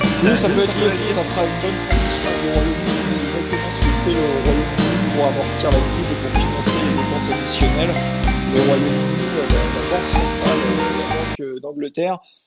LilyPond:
<<
  \new Staff \with { instrumentName = "Clean electric guitar" } { \time 6/8 \key ees \major \tempo 4. = 63 d''2~ d''8 r8 | f''8 ees''4. c''8 bes'8 | bes'2 r4 | r4 bes''8 c'''8 bes''8 g''8 |
fis''8 f''8 g''8 r4. | r4 bes''8 c'''8 bes''8 g''8 | }
  \new Staff \with { instrumentName = "Steel-string acoustic guitar" } { \time 6/8 \key ees \major bes,8 bes'8 f'8 bes'8 f'8 d'8 | <ees bes ees' g' bes'>8 <ees' g' bes'>8 <bes ees' g' bes'>8 <ees bes ees' g' bes'>4 <ees' g' bes'>8 | <bes, f bes d' f' bes'>8 <bes d' f' bes'>8 <bes d' f' bes'>8 <bes, f bes d' f' bes'>4 <bes d' f' bes'>8 | <aes bes ees' aes' c''>8 <ees' aes' c''>8 <bes ees' aes' c''>8 <aes bes ees' aes' c''>4 <ees' aes' c''>8 |
<c g c' ees' g' c''>8 <c' ees' g' c''>8 <c' ees' g' c''>8 <c g c' ees' g' c''>4 <c' ees' g' c''>8 | <ees bes ees' g' bes'>8 <ees' g' bes'>8 <bes ees' g' bes'>8 <ees bes ees' g' bes'>4 <ees' g' bes'>8 | }
  \new Staff \with { instrumentName = "Distorted electric guitar" } { \time 6/8 \key ees \major <bes, d f bes d'>8 <f bes d'>8 <d f bes d'>8 <f bes d'>8 <d f bes d'>8 <f bes d'>8 | <ees g bes ees'>8 <g bes ees'>8 <ees g bes ees'>8 <g bes ees'>8 <ees g bes ees'>8 <g bes ees'>8 | <bes, d f bes d'>8 <f bes d'>8 <d f bes d'>8 <f bes d'>8 <d f bes d'>8 <f bes d'>8 | <aes, ees aes c' ees'>8 <aes c' ees'>8 <ees aes c' ees'>8 <aes c' ees'>8 <ees aes c' ees'>8 <aes c' ees'>8 |
<c g c' ees'>8 <g c' ees'>8 <c g c' ees'>8 <g c' ees'>8 <c g c' ees'>8 <g c' ees'>8 | <ees g bes ees'>8 <g bes ees'>8 <ees g bes ees'>8 <g bes ees'>8 <ees g bes ees'>8 <g bes ees'>8 | }
  \new Staff \with { instrumentName = "Overdriven electric guitar" } { \time 6/8 \key ees \major r2. | r2. | r2. | r2. |
r2. | <ees g bes ees'>8 <g bes ees'>8 <ees g bes ees'>8 <g bes ees'>8 <ees g bes ees'>8 <g bes ees'>8 | }
  \new Staff \with { instrumentName = "Picked electric bass" } { \clef bass \time 6/8 \key ees \major bes,,4 bes,,8 bes,,8 bes,,4 | ees,8 ees,8 ees,8 ees,8 ees,8 a,,8 | bes,,8 bes,,8 bes,,8 bes,,8 bes,,8 f,,8 | aes,,8 aes,,8 aes,,8 aes,,8 aes,,8 ees,8 |
c,8 c,8 c,8 c,8 c,8 d,8 | ees,8 ees,8 ees,8 ees,8 ees,8 aes,,8 | }
  \new DrumStaff \with { instrumentName = "Drums" } \drummode { \time 6/8 <hh sn>8 hh8 hh8 hh8 hh8 hh8 | <cymc bd>8 hh8 <hh bd>8 <hh sn>8 hh8 hh8 | <hh bd>8 hh8 <hh bd>8 <hh sn>8 hh8 hh8 | <hh bd>8 hh8 <hh bd>8 <hh sn>8 hh8 hh8 |
<hh bd>8 hh8 <hh bd>8 <hh sn>8 hh8 hh8 | <hh bd>8 hh8 <hh bd>8 <hh sn>8 hh8 hh8 | }
>>